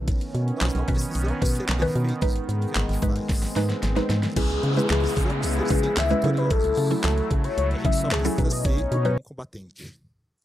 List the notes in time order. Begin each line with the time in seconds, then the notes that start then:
Already playing: B1 D#3 B3 C#4 B4
0.08 kick, closed hi-hat
0.21 closed hi-hat
0.35 B2, closed hi-hat
0.48 closed hi-hat
0.61 B1, snare, clap, closed hi-hat
0.75 B1, closed hi-hat
0.88 B2 D#3 C#4 B4, kick, closed hi-hat
1.01 closed hi-hat
1.15 B1, closed hi-hat
1.28 closed hi-hat
1.42 B2 D#3 C#4 B4, kick, closed hi-hat
1.55 closed hi-hat
1.68 B1, snare, clap, closed hi-hat
1.82 D#3 C#4 B4, closed hi-hat
1.95 B2, closed hi-hat
2.09 closed hi-hat
2.22 G#1 G#3 D#4 B4, kick, closed hi-hat, swell
2.36 closed hi-hat
2.49 G#2, closed hi-hat
2.62 closed hi-hat
2.75 G#1, snare, clap, closed hi-hat
2.89 G#1, closed hi-hat
3.02 G#2 G#3 D#4 B4, kick, closed hi-hat
3.16 closed hi-hat
3.29 G#1, kick, snare, closed hi-hat
3.42 snare, closed hi-hat
3.56 G#2 G#3 D#4 B4, snare, closed hi-hat
3.69 snare, closed hi-hat
3.83 G#1, snare, closed hi-hat
3.96 G#3 D#4 B4, snare, closed hi-hat
4.09 G#2, snare, closed hi-hat
4.23 snare, closed hi-hat
4.36 C#2 C#3 G#3 B3 C#4 E4 G#4 B4, kick, closed hi-hat, crash, downlifter
4.50 C#2, closed hi-hat
4.63 C#3, closed hi-hat
4.77 G#3 C#4 E4 B4, closed hi-hat
4.90 C#2 G#4, snare, clap, closed hi-hat
5.04 closed hi-hat
5.16 C#3, kick, closed hi-hat
5.30 closed hi-hat
5.43 C#2 G#4, closed hi-hat
5.57 closed hi-hat
5.70 C#3 G#3 C#4 E4 B4, kick, closed hi-hat
5.84 closed hi-hat
5.97 C#2 E5, snare, clap, closed hi-hat
6.10 G#3 C#4 E4 B4, closed hi-hat
6.24 C#3 F#3 A3 C#4 E4 A4, closed hi-hat
6.37 B4, closed hi-hat
6.50 A4, kick, closed hi-hat
6.64 C#2, closed hi-hat
6.77 C#3 A4, closed hi-hat
6.91 F#3 C#4 E4 A4, closed hi-hat
7.04 C#2 A4, snare, clap, closed hi-hat
7.18 closed hi-hat
7.31 C#3, kick, closed hi-hat
7.44 C#5, closed hi-hat
7.58 C#2 C#5, closed hi-hat
7.71 closed hi-hat
7.85 C#3 F#3 C#4 E4 G#4 E5, kick, closed hi-hat
7.98 closed hi-hat
8.11 C#2 G#4, snare, clap, closed hi-hat
8.25 F#3 C#4 E4 A4, closed hi-hat
8.38 B2 F#3 B3 C#4 D#4 B4, kick, closed hi-hat
8.51 D#5, closed hi-hat
8.65 C#5, kick, closed hi-hat
8.78 B1, closed hi-hat
8.92 B2 C#5, closed hi-hat
9.05 F#3 C#4 D#4 B4, closed hi-hat